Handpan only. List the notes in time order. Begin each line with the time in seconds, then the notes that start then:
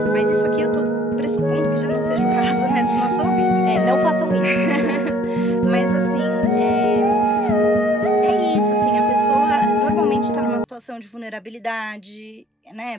0.05 G#3 G#4
0.20 A#3
0.33 G#4
0.47 A#3
0.58 A#4
0.73 A#3
0.85 A#4
1.12 A#3
1.27 G#4
1.38 D#3 A#3
1.53 A#4
1.64 G#3 A#3
1.92 A#4
2.06 A#3
2.18 F#3 A#3
2.32 A#4
2.44 A#3
2.58 A#4
2.71 A#3
2.84 A#4
2.97 A#3
3.12 F#4
3.23 F#3 A#3
3.38 F#4
3.50 F#3 A#3
3.76 F#3 A#4
4.03 A#3
4.30 F#3 A#4
4.56 A#3
4.83 A#4
5.10 A#3
5.24 A#4
5.36 F#3 A#3
5.50 A#4
5.63 F#3 A#3
5.77 A#4
5.89 F#3 A#3
6.05 A#4
6.17 A#3
6.43 G#3 A#3
6.57 A#4
6.70 A#3
6.84 G#4
6.96 A#3
7.11 A#4
7.23 A#3
7.37 G#4
7.49 G#3 A#3
7.64 G#4
7.75 G#3 A#3
8.02 G#3 G#4
8.29 A#3
8.55 G#3 G#4
8.82 A#3
9.09 A#4
9.35 A#3
9.50 A#4
9.62 G#3 A#3
9.77 G#4
9.89 G#3 A#3
10.03 G#4
10.15 G#3 A#3
10.29 A#4
10.42 A#3